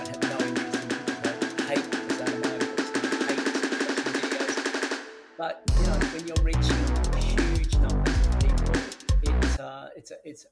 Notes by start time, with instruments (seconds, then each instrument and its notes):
Already playing: ambient pad B3 E4 B4
0.05 closed hi-hat
0.14 closed hi-hat
0.23 ambient pad A4, snare, closed hi-hat
0.31 closed hi-hat
0.40 snare, closed hi-hat
0.48 closed hi-hat
0.57 snare, closed hi-hat
0.74 snare, closed hi-hat
0.82 closed hi-hat
0.91 snare, closed hi-hat
1.08 snare, closed hi-hat
1.25 snare, closed hi-hat
1.42 snare, closed hi-hat
1.50 closed hi-hat
1.59 snare, closed hi-hat
1.67 closed hi-hat
1.76 snare, closed hi-hat
1.84 closed hi-hat
1.93 snare, closed hi-hat
2.10 snare, closed hi-hat
2.18 closed hi-hat
2.27 snare, closed hi-hat
2.44 snare, closed hi-hat
2.61 snare, closed hi-hat
2.78 snare, closed hi-hat
2.87 closed hi-hat
2.95 snare, closed hi-hat
3.04 snare, closed hi-hat
3.12 snare, closed hi-hat
3.21 snare, closed hi-hat
3.29 snare, closed hi-hat
3.38 snare
3.46 snare, closed hi-hat
3.55 snare, closed hi-hat
3.63 snare, closed hi-hat
3.72 snare
3.80 snare, closed hi-hat
3.89 snare
3.98 snare, closed hi-hat
4.06 snare
4.15 snare, closed hi-hat
4.23 snare, closed hi-hat
4.32 snare, closed hi-hat
4.40 snare, closed hi-hat
4.49 snare, closed hi-hat
4.57 snare, closed hi-hat
4.66 snare, closed hi-hat
4.74 snare
4.83 snare, closed hi-hat
4.91 snare, closed hi-hat
5.68 detuned saw bass E1, kick, closed hi-hat, crash
5.77 cross-stick, closed hi-hat
5.85 closed hi-hat
5.94 closed hi-hat
6.02 snare, closed hi-hat
6.19 closed hi-hat
6.28 closed hi-hat
6.36 kick, cross-stick, closed hi-hat
6.53 detuned saw bass B1, closed hi-hat
6.70 snare, closed hi-hat
6.87 detuned saw bass B1, closed hi-hat
6.96 closed hi-hat
7.04 detuned saw bass E1, closed hi-hat
7.13 cross-stick, closed hi-hat
7.21 closed hi-hat
7.30 closed hi-hat
7.38 detuned saw bass G1, snare, closed hi-hat
7.55 kick, open hi-hat
7.64 closed hi-hat
7.73 detuned saw bass G1, kick, closed hi-hat
7.90 closed hi-hat
8.07 snare, closed hi-hat
8.15 kick
8.24 detuned saw bass B1, closed hi-hat
8.32 closed hi-hat
8.41 detuned saw bass E1, kick, closed hi-hat
8.49 cross-stick, closed hi-hat
8.58 closed hi-hat
8.66 closed hi-hat
8.75 snare, closed hi-hat
8.92 closed hi-hat
9.00 closed hi-hat
9.09 kick, cross-stick, closed hi-hat
9.26 detuned saw bass B1, closed hi-hat
9.43 snare, closed hi-hat